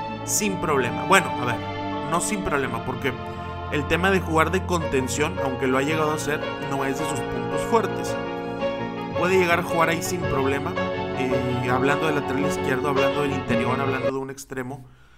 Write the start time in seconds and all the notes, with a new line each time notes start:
Already playing: A1 A2 C#4 A4 A5
0.09 A3
0.45 G1 G2 D4 A4
0.82 G2 G5
1.18 G2
1.54 G2 F5
1.91 G2 E5 C#6
2.27 G3
2.62 F1 F2 F4 A4 D#5
2.99 F2
3.36 F2
3.72 F2
4.09 F2
4.45 F3
4.80 A#1 A#2 F3 A#3 C#4 G#4 A#4 C#5 G#5 F6
4.99 A#2 A#4
5.16 A#1 A#2 G#4 A#4
5.35 A#2 A#4 C#5
5.51 A#2 G#5 F#6
5.71 A#2 G#4 A#4
5.88 A#1 A#2 A#4 C#5
6.06 A#2 A#4
6.27 A#2
6.42 A#2 A#4 C#5
6.61 A#1 A#2 A#3 A#4
6.79 A#2 G#4 A#4
6.97 A#1 A#2 A#4 C#5
7.15 A#2 A#4
7.33 A#1 A#2 G#4 A#4
7.52 A#2 A#4 C#5
7.69 A#2 B5
7.88 A#2 G#4 A#4
7.95 F6
8.05 A#1 A#2 A#4 C#5
8.24 A#2 A#4
8.42 A#2
8.60 A#2 A#4 C#5
8.77 A#1 A#2 A#3 A#4
8.96 A#2 G#4 A#4
9.13 F#1 F#2 F#3 A3 C#4 F#4 A4 C#5
9.32 F#2 A4
9.50 F#1 F#2 F#4 A4
9.68 F#2 A4 C#5
9.87 F#2 F#5
10.04 F#2 F#4 A4
10.22 F#1 F#2 A4 C#5
10.39 F#2 A4
10.58 F#2
10.76 F#2 A4 C#5
10.94 F#1 F#2 F#3 A4
11.14 F#2 F#4 A4
11.30 F#1 F#2 A4 C#5
11.49 F#2 A4
11.68 F#1 F#2 F#4 A4 C#5 C#6
11.86 F#2 A4 C#5
12.05 F#2
12.22 F#2 F#4 A4
12.40 F#1 F#2 A4 C#5
12.58 F#2 A4
12.76 F#2
12.94 F#2 A4 C#5
13.12 F#1 F#2 F#3 A4
13.30 F#2 F#4 A4
13.47 A#1 A#2 F3 A#3 C#4 G#4 C#5 F5 C#6 D#6 E6
13.67 A#2 G#4 A#4
13.84 A#1 A#2 G#4
14.03 A#2 G#4 C#5